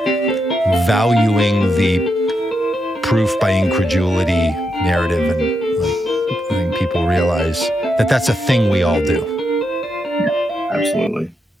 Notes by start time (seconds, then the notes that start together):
Already playing: D5
0.06 C4 G4
0.28 C4 A4 C5
0.50 F4 A#4 E5
0.72 C4 A4 F5
1.17 D4 A#4
1.39 F4 C5
1.61 A#3 G4 A#4
1.84 C4 G4
2.06 C4 A4
2.28 E4 A#4
2.51 E4 A#4 C5
2.72 E4 C5
2.95 D4 A#4
3.17 E4 C5
3.39 E4 C5 E5
3.62 C4 G4 C5
3.84 C4 A4 D5
3.91 C5
3.98 D5
4.07 E4 A#4
4.28 C4 A4 E5
4.49 G5
4.73 D4 A#4
4.95 E4 C5
5.16 A#3 G4
5.39 C4 G4 A#4
5.61 C4 A4
5.83 F4 A#4
6.06 E4 A#4 C5
6.27 F4 C5
6.50 D4 A#4
6.72 F4 C5
6.94 E4 C5 F5
7.16 C4 G4 C5
7.39 C4 A4 D5
7.61 F4 A#4
7.83 C4 A4 E5
8.06 F5
8.27 D4 A#4
8.49 F4 C5
8.71 A#3 G4
8.94 D4 G4 A#4
9.16 C4 A4
9.39 D4 A#4
9.61 E4 C5
9.83 F4 C5 D5
10.05 D4 A#4
10.27 F4 C5
10.49 E4 C5 F5
10.72 D4 G4 D5
10.94 C4 A4 E5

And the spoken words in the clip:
valuing the proof by incredulity narrative and like I think people realize that that's a thing we all do. Yeah, absolutely.